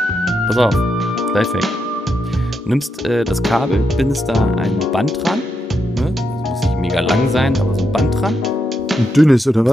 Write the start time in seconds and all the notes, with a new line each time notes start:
Already playing: F#6
0.09 F2
0.27 A1 F6, closed hi-hat
0.52 closed hi-hat
0.70 A#1 A#3 D4 F4 G#4 A#4 D6, kick, closed hi-hat
1.00 snare
1.16 A#3 C#4 F4 G#4 A#4, closed hi-hat
1.23 D4
1.44 closed hi-hat
1.61 finger snap, snare, closed hi-hat
2.07 A#1, kick, closed hi-hat
2.33 A#2, kick, closed hi-hat
2.53 closed hi-hat
2.82 closed hi-hat
2.99 D4 G#4, muted upright bass stroke, closed hi-hat
3.26 A#1 F4 A#4, closed hi-hat
3.44 D4 G#4, finger snap, snare, closed hi-hat
3.71 B1 F4 A#4, kick
3.90 A1 G#4 D5, kick, closed hi-hat
4.15 A#4 F5, closed hi-hat
4.34 A#1 G#3 C#4 F4 F#4 A#4, kick, closed hi-hat
4.64 snare
4.78 G#3 C#4 F4 F#4 C#5, closed hi-hat
5.08 closed hi-hat
5.25 finger snap, snare, closed hi-hat
5.70 A#1, kick, closed hi-hat
5.97 A#2, kick, closed hi-hat
6.17 F5 A#5, closed hi-hat
6.44 D#5 G#5, closed hi-hat
6.62 A#1 A#4 F5, kick, closed hi-hat
6.90 A#4 D#5, closed hi-hat
7.06 A1 A3 C4 E4 G4 B4, finger snap, snare, closed hi-hat
7.36 F#1
7.55 G1, closed hi-hat
7.79 closed hi-hat
7.97 G#1 G#3 B3 D#4 F#4 A#4, kick, closed hi-hat
8.26 snare, closed hi-hat
8.42 G#3 B3 D#4 F#4 C#5, closed hi-hat
8.72 closed hi-hat
8.89 finger snap, snare, closed hi-hat
9.19 closed hi-hat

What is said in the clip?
Pass auf, Lifehack. Du nimmst äh, das Kabel, bindest da ein Band dran, ne? Also muss nicht mega lang sein, aber so ein Band dran. Ein dünnes oder was?